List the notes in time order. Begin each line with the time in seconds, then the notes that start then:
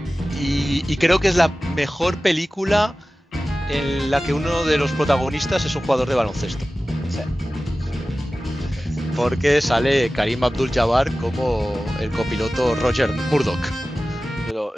0.05 F1, open hi-hat, shekere
0.18 F3 A#3 D#4 G4, snare, closed hi-hat
0.30 G#3 C4 G4, muted clean electric guitar stroke, closed hi-hat, claves, shekere
0.46 F1
0.57 G#3 C4 D#4 G4, muted clean electric guitar stroke, kick, snare, closed hi-hat, claves, shekere
0.72 F2, kick, closed hi-hat
0.83 F1 D3, closed hi-hat, shekere
0.97 C4 D#4 G4, muted fingered electric bass stroke
1.10 G#1 D#3 F3 A#3 D#4 G#4, closed hi-hat, claves, shekere
1.24 snare, closed hi-hat
1.35 F2 C3 D#3 F3 C4 D#4 F4, kick, snare, claves, shekere
1.61 F2 C3 D#3 F3 C4 D#4 F4, kick, snare, claves, shekere
2.01 F2 C3 D#3 F3 C4 D#4 F4, kick, snare, claves, shekere
2.66 F2 C3 D#3 F3 C4 D#4 F4, kick, snare, claves, shekere
3.32 F2 C3 D#3 F3 C4 D#4 F4, kick, snare, claves, shekere
3.45 F1 D#3 G#3 G#4, kick, closed hi-hat, shekere
3.60 F3 A#3 D#4 G#4, shekere
3.72 C3 A#3 A#4, snare, closed hi-hat, claves, shekere
3.87 C2, snare, shekere
3.99 D3 C4 C5, snare, closed hi-hat, shekere
4.13 F3 A#3 D#4 F4 G#4 F5, kick, claves, shekere
4.25 D#2 D#3, open hi-hat, shekere
4.38 F1 C3 D#4 D#5, snare, closed hi-hat, shekere
4.51 kick, closed hi-hat, claves, shekere
4.66 D#2, kick, shekere
4.77 F3 A#3 C4 D#4 G#4 C5, snare, closed hi-hat, claves, shekere
4.92 snare, closed hi-hat, shekere
5.04 F2 F3 A#3 A#4, closed hi-hat, shekere
5.18 kick, shekere
5.30 G#3 G#4, kick, closed hi-hat, claves, shekere
5.43 D3 F3 A#3 D#4 G#4, snare, closed hi-hat, shekere
5.56 A#1 D#3, kick, closed hi-hat, shekere
5.72 shekere
5.83 C3, muted fingered electric bass stroke, snare, closed hi-hat, claves, shekere
5.98 A#1, snare, closed hi-hat, shekere
6.09 D3, closed hi-hat, shekere
6.23 F3 A#3 D#4 G#4, kick, snare, claves, shekere
6.35 A#1 D#3, open hi-hat, shekere
6.49 G#1 C3, shekere
6.62 muted fingered electric bass stroke, kick, closed hi-hat, claves, shekere
6.76 A#1, kick, shekere
6.88 D#2 F3 A#3 D#4 G#4, snare, closed hi-hat, claves, shekere
7.02 F2, snare, shekere
7.13 D#3 F3 A#3 D#4 G#4, closed hi-hat, shekere
7.27 F1, kick, shekere
7.39 D2 F3 A#3 D#4 G#4, kick, closed hi-hat, claves, shekere
7.54 D3, snare, closed hi-hat, shekere
7.66 F1 D#3, kick, closed hi-hat, shekere
7.80 F3 A#3 D#4 G#4, shekere
7.92 G#2, snare, closed hi-hat, claves, shekere
8.06 C2, snare, shekere
8.18 D3, closed hi-hat, shekere
8.32 F3 A#3 D#4 G#4, kick, snare, claves, shekere
8.45 D#2 D#3, open hi-hat, shekere
8.59 F1 C3, closed hi-hat, shekere
8.72 kick, closed hi-hat, claves, shekere
8.85 D#2, kick, shekere
8.97 F3 A#3 D#4 G#4, snare, closed hi-hat, claves, shekere
9.12 snare, closed hi-hat, shekere
9.23 F2 D#3, closed hi-hat, shekere
9.38 kick, shekere
9.49 kick, closed hi-hat, claves, shekere
9.62 D3 F3 A#3 D#4 A#4, snare, closed hi-hat, shekere
9.76 A#1 D#3, kick, closed hi-hat, shekere
9.92 shekere
10.03 C3, muted fingered electric bass stroke, snare, closed hi-hat, claves, shekere
10.16 A#1, snare, closed hi-hat, shekere
10.29 D3, snare, closed hi-hat, shekere
10.41 F3 A#3 D#4 G#4, kick, claves, shekere
10.55 A#1 D#3, open hi-hat, shekere
10.69 G#1 C3, snare, shekere
10.81 kick, closed hi-hat, claves, shekere
10.95 A#1, kick, shekere
11.07 D#2 F3 A#3 D#4 G4 G5, snare, closed hi-hat, claves, shekere
11.20 F2, snare, shekere
11.33 D#3 F3 A#3 D#4 G#4 D#5, closed hi-hat, shekere
11.48 F1, kick, snare, shekere
11.60 D2 F3 A#3 D#4 G#4, kick, closed hi-hat, claves, shekere
11.74 D3, snare, closed hi-hat, shekere
11.86 F1 D#3 G#3 G#4, kick, closed hi-hat, shekere
11.99 F3 A#3 D#4 A#4, shekere
12.11 C3 A#3 A#4, snare, closed hi-hat, claves, shekere
12.26 C2, snare, shekere
12.38 D3, closed hi-hat, shekere
12.51 F3 A#3 C4 D#4 G#4 C5, kick, snare, claves, shekere
12.63 D#2 D#3 D#4 D#5, open hi-hat, shekere
12.78 F1 C3, closed hi-hat, shekere
12.90 kick, closed hi-hat, claves, shekere
13.04 D#2, kick, shekere
13.16 F3 A#3 C4 D#4 G#4 C5, snare, closed hi-hat, claves, shekere
13.31 snare, closed hi-hat, shekere
13.42 F2 D#3, closed hi-hat, shekere
13.57 kick, snare, shekere
13.69 C4 C5, kick, closed hi-hat, claves, shekere
13.82 D3 F3 A#3 D#4 G#4, snare, closed hi-hat, shekere
13.96 A#1 D#3 G#3 G#4, kick, closed hi-hat, shekere
14.10 shekere
14.21 C3 A#3 A#4, muted fingered electric bass stroke, snare, closed hi-hat, claves, shekere
14.36 A#1, snare, closed hi-hat, shekere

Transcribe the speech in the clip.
Y, y creo que es la mejor película en la que uno de los protagonistas es un jugador de baloncesto. Sí, Sí. sí, sí. Porque sale Karim Abdul-Jabbar como el copiloto Roger Murdoch. Pero